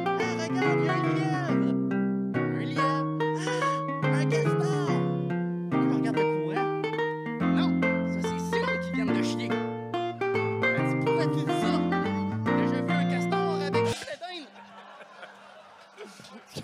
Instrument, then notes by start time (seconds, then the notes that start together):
hollow-body jazz guitar
Already playing: A#2 F3 A3 C4
0.06 G4
0.20 A#2 A4
0.50 C3
0.62 C#3 E3 B3 G#4
0.66 E4
0.89 F#4
1.04 D#3 E4
1.33 C#3
1.48 C3 G3 A#3
1.91 G3
2.34 B2 D#3 C#4 F#4
2.76 D#3 C#5
3.20 A#4
3.47 B4
3.62 C#5
3.88 C#4
4.02 D3 G#3 C4 C5
4.32 A#4
4.45 E3 G#4
4.73 D3
4.87 C#3 F3 B3 F4
5.30 F3
5.72 C3 D#3 A#3 D#4 G4
6.14 D#3 A#4
6.56 G4
6.84 A4
6.93 A4
6.98 A#4
7.26 A#3
7.40 F2 A3 C4 D#4 F4
7.82 A3 C5
8.24 A4
8.53 A#4
8.63 B4
8.68 C5
8.94 C4
9.08 A#2 A#3 D4 F4 A4
9.50 A#3 A4
9.94 F4
10.21 G4
10.34 A2 A4
10.62 A#2 C5
10.77 C3 D#3 D#4 G4
11.07 A#4
11.20 D3
11.47 D#3 F4
11.62 F2 A3 D4 D#4
11.92 G4
12.04 G2 A4
12.32 A2
12.46 A#2 F3 C4 D4 A#4
12.88 F3 F4
13.32 G4
13.73 A2 A#4